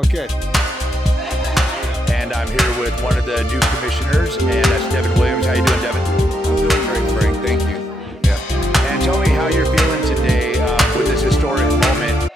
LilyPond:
<<
  \new Staff \with { instrumentName = "String machine" } { \time 4/4 \key c \dorian \tempo 4 = 117 << { <ees'' ees'''>1 | <d'' d'''>1 | <c'' c'''>1 | <bes' bes''>2. r4 |
<c'' c'''>1 | <d'' d'''>1 | } \\ { <c'' g''>1 | <a' f''>1~ | <a' f''>1 | <g' ees''>2. r4 |
<g' ees''>1 | <a' f''>1 | } >> }
  \new Staff \with { instrumentName = "Soft synth lead" } { \time 4/4 \key c \dorian r1 | r1 | a'8 g'4 a'8 a'8 c''8 a'8 g'8~ | g'2. r4 |
r8 f'8 g'4 bes'8 c''4 a'8~ | a'8 a'4 g'8 f'4. r8 | }
  \new Staff \with { instrumentName = "Analog polysynth" } { \time 4/4 \key c \dorian r1 | r1 | r8 <a c' f' a'>16 r8 <a c' f' g'>8 r16 <a c' f' a'>4 <a c' f' d''>8. <g bes ees' g'>16 | r8 <g bes ees' g'>16 r8 <g bes ees' f'>8 r16 <g bes ees' g'>4 r4 |
r8 <c g c' ees' g'>16 r8 <c g c' ees' f'>8 r16 <c g c' ees' g'>4 <c g c' ees' bes'>8. <d a d' f' a'>16 | r8 <d a d' f' a'>16 r8 <d a d' f' g'>8 r16 <d a d' f' a'>4 <d a d' f' d''>8. <a c' f' a'>16 | }
  \new Staff \with { instrumentName = "Analog synth bass" } { \clef bass \time 4/4 \key c \dorian c,16 r16 c,16 g,,16 c,16 r16 c,16 c,16 c,16 r16 c,16 c,16 c,16 r16 c,16 c,16 | d,16 r16 d,16 d,,16 a,,16 r16 a,,16 a,,16 d,16 r16 d,16 d,16 d,16 r16 d,16 d,16 | f,16 r16 f,16 c,16 f,16 r16 f,16 f,16 f,16 r16 f,16 f,16 f,16 r16 f,16 f,16 | ees,16 r16 ees,16 ees,,16 bes,,16 r16 bes,,16 bes,,16 ees,16 r16 ees,16 ees,16 r4 |
c,16 r16 c,16 g,,16 c,16 r16 c,16 c,16 c,16 r16 c,16 c,16 c,16 r16 c,16 c,16 | d,16 r16 d,16 d,,16 a,,16 r16 a,,16 a,,16 d,16 r16 d,16 d,16 d,16 r16 d,16 d,16 | }
  \new DrumStaff \with { instrumentName = "Drums" } \drummode { \time 4/4 <hh bd>16 hh16 hh16 hh16 <hc hh bd>16 hh16 hh16 hh16 <hh bd>8 hh16 hh16 <hc hh bd>16 hh16 hh16 hh16 | <hh bd>16 hh16 hh16 hh16 <hc hh bd>16 hh16 hh16 hh16 <hh bd>8 hh16 hh16 <hc hh bd>16 hh16 hh16 hh16 | <hh bd>16 hh16 hh16 hh16 <hc hh bd>16 hh16 hh16 hh16 <hh bd>8 hh16 hh16 <hc hh bd>16 hh16 hh16 hh16 | <hh bd>16 hh16 hh16 hh16 <hc hh bd>16 hh16 hh16 hh16 <hh bd>16 hh16 hh16 hh16 r4 |
<cymc hh bd>16 hh16 hh16 hh16 <hc hh bd>16 hh16 hh16 hh16 <hh bd>8 hh16 hh16 <hc hh bd>16 hh16 hh16 hh16 | <hh bd>16 hh16 hh16 hh16 <hc hh bd>16 hh16 hh16 hh16 <hh bd>8 hh16 hh16 <hc hh bd>16 hh16 hh16 hh16 | }
>>